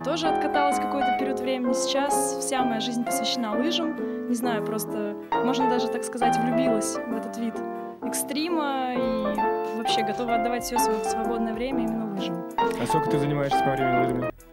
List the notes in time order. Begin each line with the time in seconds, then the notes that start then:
Already playing: E2
0.24 G#3 D4 E4 F#4 G5
0.54 F#5
0.72 G#2
1.01 F#5
1.19 G#3 C4 F#4
1.64 C#2 C4 C5
1.95 C#4 C#5
2.09 F3 C4 G#4 G#5
2.13 C#4
2.57 G#1 G4 G5
3.06 F3 C4 C#4 F4 F5
3.52 B1 D4 D5
3.83 D4 D5
3.98 A3 B3 D4
4.43 E2 G#3
4.87 G#3 D4 E4
5.32 A1 A#4 A#5
5.60 A4 A5
5.76 A3 C4 G4
6.21 E1 E2 G4 G5
6.52 E4 E5
6.66 A3 C4 E4 G4 E5
6.95 D4 D5
7.11 G2
7.54 G3 A#3 F4
8.02 C2
8.49 A#3 C4 E4
8.95 F2 C4 C5
9.25 D4 D5
9.38 D4 A4 A5
9.42 A3 F4
9.85 D2 G5
9.90 G4
10.28 F5
10.33 C4 D4 F4
10.76 G2 A5
10.82 A4
11.06 G5
11.11 G4
11.24 G3 A#3 F4
11.71 C2 E3
12.17 A#3 C4 E4
12.58 F2 A3 A#4 A#5
12.90 A4 A5
13.06 F3 A3 E4
13.51 C2 G4 G5
13.80 F4 F5
13.93 F3 A3 E4 F4 F5
14.22 D#5
14.27 D#4